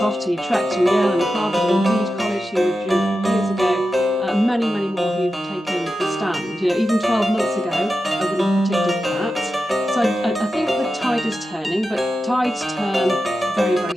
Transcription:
Already playing: C3 F5
0.38 D3
0.53 C3 D#5
0.71 A#2
0.86 B2 D5
1.03 C3
1.20 D3 B4
1.35 D#3
1.53 F3 B4
1.69 G3
1.85 C3 G4
2.19 A#2 A#4
2.56 G#2 C5
2.89 G2 D5
3.24 G2 D#5
3.58 B2 D5
3.93 C3 C5
4.28 D3
4.62 D#3
4.97 F3
5.33 D#3
5.67 D3 A#4
5.86 G#4
6.00 D#3 G4
6.34 A#4
6.70 C5
6.89 D#5
7.03 A#2 D5
7.22 F5
7.38 C3 D#5
7.72 D3 F5
7.90 D5
8.05 D#3 D#5
8.11 F5
8.21 D#5
8.39 G3
8.72 F3 D5
8.89 A#4
9.04 D#3 C5
9.35 D3 A#4
9.54 D5
9.70 C3 D#5
9.88 D5
10.02 G#2 C5
10.35 D#5
10.53 A#2
10.67 C3 F5
10.84 D3
11.02 D#3 G5
11.18 A#5
11.32 G#5
11.65 A#5
11.83 G5
11.97 C3 G#5
12.45 D3
12.61 D#3 G5
12.77 D3
12.94 C3 F5
13.10 D5
13.25 A#2 D#5
13.42 D5
13.57 G#2 C5
13.77 G#4
13.89 D#3

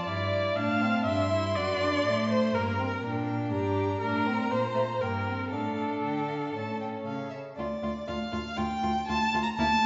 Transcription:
0.06 G2 E4 D5 F5
0.56 A2 D4 F5 A5
0.82 C4
1.05 G2 D4 E5 C6
1.32 E4
1.55 F#2 F#4 D5
1.81 D4
2.05 A2 A3
2.30 C5
2.54 G2 A#3 A#4 A#5
2.79 C4
3.02 A#2 D4 G5
3.51 G2 G4 A#5
4.01 A2 D4 A#4
4.27 C4
4.50 A#2 A#3 C5
4.75 A3
5.00 G2 A#3 A#4 G5
5.26 C4
5.51 A2 D4 A4 F5
6.04 D3 G5
6.28 F5
6.55 A2 C#4 A5
6.81 G5
7.06 C#3 F5
7.30 E5
7.57 D2 A3 F4 D5
7.82 D2 A3 F4
8.07 D2 A3 F4 F5
8.32 D2 A3 F4
8.57 D2 A3 F4 G5
8.83 D2 A3 F4
9.07 D2 A3 F4 A5
9.34 D2 A3 F4
9.43 A#5
9.58 D2 A#3 E4 A5

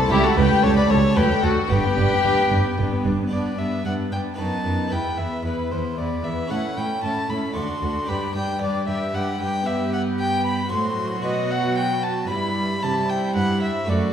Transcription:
Already playing: A3 A5
0.06 A3 E4 A4
0.10 C#2 G3 E4 G4 E5
0.24 A3 F#4 A4 F#5
0.37 C#2 G3 G4 B4 G5
0.51 A3
0.63 C#2 G3 A4 C#5 A5
0.76 A3 B4 D5 B5
0.89 C#2 G3 A4 C#5 A5
1.04 A3
1.12 A3 D4 A4
1.16 D2 F#3 G4 B4 G5
1.31 A3
1.43 D2 F#3 F#4 A4 F#5
1.58 A3
1.66 B3 D4 G4 B4
1.70 G1 G2 D4 G4 G5
1.85 B3
1.98 G1 G2 D4
2.12 B3
2.24 G1 G2 D4
2.39 B3
2.51 G1 G2 D4
2.66 B3
2.78 G1 G2 D4
2.92 B3
3.05 G1 G2 D4
3.19 B3
3.27 B3 D4 G4
3.32 G2 B3 D4 B4 D5
3.58 G2 B3 D4 B4 E5
3.84 G2 B3 D4 B4 F#5
4.12 G2 B3 D4 B4 G5
4.34 B3 D#4 B4
4.38 F#2 B3 D#4 A5
4.65 F#2 B3 D#4 B4
4.87 B3 E4 B4
4.91 E2 B3 E4 G5
5.18 E2 B3 E4 B4 E5
5.44 E2 B3 E4 B4
5.71 E2 B3 E4 B4 C5
5.98 E2 B3 E4 B4 D5
6.24 E2 B3 E4 B4 E5
6.46 C#4 E4 A4
6.50 A2 C#4 E4 F#5
6.77 A2 C#4 E4 A4 G5
7.03 A2 C#4 E4 A4 A5
7.29 A2 C#4 E4 A4 B5
7.52 D2 D4 F#4 A4 C6
7.56 D2 A4
7.82 D2 D4 F#4 A4
8.05 G2 D4 G4 B4 B5
8.10 G2
8.35 G2 D4 G4 B4 G5
8.61 G2 D4 G4 B4 D5
8.87 G2 D4 G4 B4 E5
9.14 G2 D4 G4 B4 F#5
9.40 G2 D4 G4 B4 G5
9.63 G2 B3 G4 B4 E5
9.67 G2 B4
9.93 F#5
10.20 G5
10.46 B5
10.69 A2 F#3 F#4 C5 C6
11.22 B2 F#4 B4 D#5
11.51 F#5
11.77 G5
12.03 A5
12.27 G2 G3 E4 B4 B5
12.80 C3 G3 E4 C5 A5
13.10 G5
13.35 G2 F#5
13.62 E5
13.85 F#2 A3 F#4 C5
13.89 F#2 A3 F#4 C5 D5

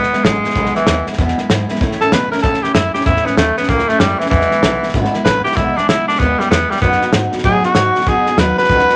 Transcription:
Already playing: G#1 E2 B2 E3 G#3 B3 E4
0.03 snare
0.13 E3 G#3 B3 E4, muted upright bass stroke, snare
0.24 A1 E3 G#3 B3 E4, snare, hi-hat pedal
0.44 E3 G#3 B3 E4, muted upright bass stroke, snare
0.50 snare
0.55 B1 E2 B2 E3 G#3 B3 E4, kick, snare
0.66 snare
0.75 E3 G#3 B3 E4, snare
0.87 D#2 E3 G#3 B3 E4, snare, hi-hat pedal
1.07 E3 G#3 B3 E4, snare
1.13 snare
1.18 E2 B2 E3 G#3 B3 E4, kick, snare
1.28 snare
1.38 E3 G#3 B3 E4, snare
1.49 G#2 E3 G#3 B3 E4, snare, hi-hat pedal
1.69 E3 G#3 B3 E4, snare
1.75 snare
1.81 A2 E3 A3 C#4 E4, kick, snare
1.92 snare
2.01 A3 C#4 E4 A4, muted upright bass stroke, snare
2.12 B2 A3 C#4 E4 B4, snare, hi-hat pedal
2.31 A3 C#4 E4 A#4, muted upright bass stroke, snare
2.38 snare
2.43 A2 C#3 E3 A3 C#4 E4 A4, kick, snare
2.54 snare
2.62 A3 C#4 E4 G4, muted upright bass stroke, snare
2.74 F#2 E3 A3 C#4 E4, snare, hi-hat pedal
2.94 A3 C#4 E4 G4, snare
3.01 snare
3.06 E2 A2 E3 A3 C#4 E4, kick, snare
3.16 snare
3.25 A3 B3 C#4 E4, muted upright bass stroke, snare
3.36 D#2 E3 A3 C#4 E4, snare, hi-hat pedal
3.57 A3 B3 C#4 E4, snare
3.63 snare
3.69 C#2 A2 E3 A3 A#3 C#4 E4, kick, snare
3.79 snare
3.88 A3 C#4 E4, muted upright bass stroke, snare
3.92 A3
3.99 F#2 E3 G3 C#4 E4, snare, hi-hat pedal
4.19 E3 A3 C#4 E4, snare
4.26 E3, snare
4.31 E2 B2 E3 G#3 B3 E4, kick, snare
4.41 snare
4.51 E3 G#3 B3 E4, snare
4.62 B1 E3 G#3 B3 E4, snare, hi-hat pedal
4.82 E3 G#3 B3 E4, muted upright bass stroke, snare
4.89 snare
4.94 G#1 E2 B2 E3 G#3 B3 E4, kick, snare
5.05 snare
5.13 E3 G#3 B3 E4, muted upright bass stroke, snare
5.25 A1 E3 G#3 B3 E4 B4, snare, hi-hat pedal
5.44 E3 G#3 B3 E4 G4, snare
5.52 snare
5.56 B1 E2 B2 E3 G#3 B3 E4, kick, snare
5.76 E3 G#3 B3 D4 E4, muted upright bass stroke, snare
5.88 C#2 E3 G#3 B3 E4, snare, hi-hat pedal
6.07 E3 G#3 B3 D4 E4, muted upright bass stroke, snare
6.15 E2, snare
6.19 D#2 B2 E3 G#3 B3 E4, kick, snare
6.39 E3 G3 G#3 B3 E4, muted upright bass stroke, snare
6.50 E2 E3 G#3 B3 E4, snare, hi-hat pedal
6.70 E3 G3 G#3 B3 E4, snare
6.76 snare
6.82 F#2 B2 F#3 B3 D#4 F#4, kick, snare
6.92 snare
7.01 B3 D#4 F#4, muted upright bass stroke, snare
7.13 G#2 F#3 B3 D#4 F#4, snare, hi-hat pedal
7.32 B3 D#4 F#4, muted upright bass stroke, snare
7.38 snare
7.43 A2 B2 F#3 B3 D#4 F#4 G#4, kick, snare
7.63 B3 D#4 F#4, muted upright bass stroke, snare
7.75 G#2 F#3 B3 D#4 F#4, snare, hi-hat pedal
7.95 B3 D#4 F#4, snare
8.01 snare
8.06 B2 F#3 B3 D#4 F#4 G#4, kick, snare
8.26 B3 D#4 F#4, muted upright bass stroke, snare
8.37 D#2 F#3 B3 D#4 F#4 B4, snare, hi-hat pedal
8.57 B3 D#4 F#4 B4, snare
8.64 snare
8.69 C#2 B2 F#3 B3 D#4 F#4, kick, snare
8.79 snare
8.89 B3 D#4 F#4, muted upright bass stroke, snare

